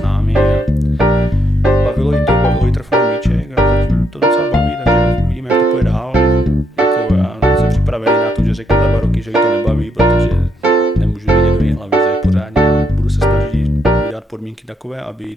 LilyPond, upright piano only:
\new Staff \with { instrumentName = "Upright piano" } { \time 4/4 \key g \minor \tempo 4 = 187 << { r1 | r2 r8 d''8 f''8 g''8 | r1 | r4. d''8 f''4 f''4 |
r1 | r1 | r1 | r1 |
r1 | r1 | r1 | } \\ { r4 <d' g' c''>8 r4. <d' g' bes'>8 r8 | r4 <d' g' c''>8 r4. <d' g' bes'>8 r8 | r4 <d' g' bes'>8 r4. <d' g' bes'>8 r8 | r4 <d' f' bes'>8 r4. <d' f' bes'>8 r8 |
r4 <c' f' a'>8 r4. <c' f' a'>8 r8 | r4 <d' fis' a'>8 r4. <d' fis' a'>8 r8 | r4 <d' g' bes'>8 r4. <d' g' bes'>8 r8 | r4 <d' f' bes'>8 r4. <d' f' bes'>8 r8 |
r4 <c' f' a'>8 r4. <c' f' a'>8 r8 | r4 <d' fis' a'>8 r4. <d' fis' a'>8 r8 | r4 <d' g' bes'>8 r4. <d' g' bes'>8 r8 | } >> }